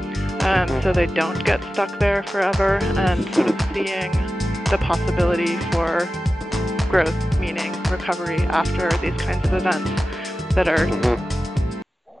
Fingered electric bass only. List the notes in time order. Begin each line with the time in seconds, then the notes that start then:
0.16 G1
0.56 A#1
0.68 G1
2.69 G1
2.81 F1
2.95 A#1
3.07 A1
4.40 A1
4.81 C2
4.93 A1
6.40 muted fingered electric bass stroke
6.53 A1
6.94 C2
7.06 A1
7.32 G1
8.65 G1
9.06 A#1
9.18 G1
10.65 muted fingered electric bass stroke
10.77 G1
11.31 F1
11.57 A1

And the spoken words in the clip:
um, mm-hmm. so they don't get stuck there forever and sort of seeing the possibility for growth, meaning recovery after these kinds of events that are mm-hmm.